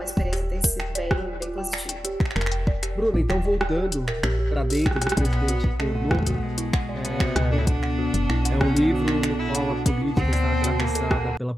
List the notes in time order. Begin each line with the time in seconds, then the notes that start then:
Already playing: G1
0.01 D5
0.17 D#1 G5, kick
0.33 G4, finger snap, closed hi-hat
0.64 A#4, kick, closed hi-hat
0.80 G5, finger snap
0.95 D5, closed hi-hat
1.11 G4, kick, cross-stick
1.42 F4, closed hi-hat
1.58 G5
1.73 D5, finger snap
1.89 G5, closed hi-hat
2.05 G4, closed hi-hat
2.20 finger snap, kick
2.25 finger snap
2.31 finger snap
2.36 F1 A#4, finger snap
2.41 finger snap
2.46 finger snap
2.51 G5, closed hi-hat
2.67 D5, kick
2.83 G4, finger snap, closed hi-hat
3.14 A#1 F4
3.30 D#1 G5, finger snap
3.45 D5
3.61 G5, cross-stick
3.76 G4
3.92 closed hi-hat
4.08 A#4, finger snap
4.23 A#1 G4, finger snap
4.39 G4
4.55 G4
4.70 G4, closed hi-hat
4.73 closed hi-hat
4.75 closed hi-hat
4.77 closed hi-hat
4.79 closed hi-hat
4.81 closed hi-hat
4.84 G5, finger snap, kick, cross-stick, closed hi-hat
4.91 cross-stick
4.96 cross-stick
5.01 G4, cross-stick, closed hi-hat
5.07 cross-stick, closed hi-hat
5.12 cross-stick
5.17 B1 B2 B3 D5, kick, closed hi-hat
5.25 closed hi-hat
5.33 F#5, finger snap
5.48 F#4, closed hi-hat
5.64 kick
5.80 A3 A4, finger snap
5.85 B3
5.95 F#5
6.04 A5
6.11 F#5, kick, cross-stick
6.15 kick
6.19 kick
6.23 F#4, kick
6.26 kick, closed hi-hat
6.30 kick
6.34 kick
6.38 G#3, kick
6.58 E4, closed hi-hat
6.73 F#5, finger snap, kick
6.89 D5
7.05 B3 F#5, closed hi-hat
7.20 F#4, finger snap, kick
7.36 C#2, cross-stick, closed hi-hat
7.51 D4 A4
7.59 E4
7.66 D4 F#5, kick, closed hi-hat
7.83 F#5, finger snap
7.98 F#4
8.14 F#1, closed hi-hat
8.30 B1 E4, finger snap
8.45 F#5, closed hi-hat
8.61 C#4 D5, kick, cross-stick
8.76 F#5, closed hi-hat
8.92 D4 F#4
9.08 finger snap
9.23 A4, finger snap, closed hi-hat
9.39 E4 F#5
9.54 D4 F#5, closed hi-hat
9.70 F#4
9.86 B3, kick, closed hi-hat
10.01 E4
10.17 D2 D3 C4 F#5, kick
10.33 D5, finger snap, closed hi-hat
10.48 F#5
10.64 F#4, closed hi-hat
10.80 A#3, finger snap
10.95 A4, closed hi-hat
11.11 F#5, kick, cross-stick
11.27 F#5